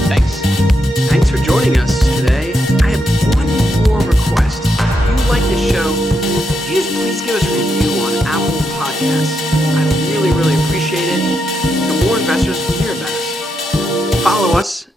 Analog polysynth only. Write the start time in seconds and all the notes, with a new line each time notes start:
0.58 D#3 C4 D4 A#4
1.10 D#3 C4 D4 A#4
1.75 D#3 C4 D4 A#4
2.01 D#3 C4 D4 A#4
2.68 F#3 C4 D#4 A#4
3.20 F#3 C4 D#4 A#4
3.85 F#3 C4 D#4 A#4
5.31 G3 D4 F4 A#4
5.96 G3 D4 F4 A#4
6.22 G3 D4 F4 A#4
6.89 G3 D4 F4 A#4
7.41 G3 D4 F4 A#4
8.06 G3 D4 F4 A#4
8.32 G3 D4 F4 A#4
9.00 D#3 C4 D4 A#4
9.51 D#3 C4 D4 A#4
10.16 D#3 C4 D4 A#4
10.42 D#3 C4 D4 A#4
11.10 F#3 C4 D4 D#4 A#4
11.62 F#3 C4 D4 D#4 A#4
12.27 F#3 C4 D4 D#4 A#4
13.73 G3 D4 F4 A#4
14.38 G3 D4 F4 A#4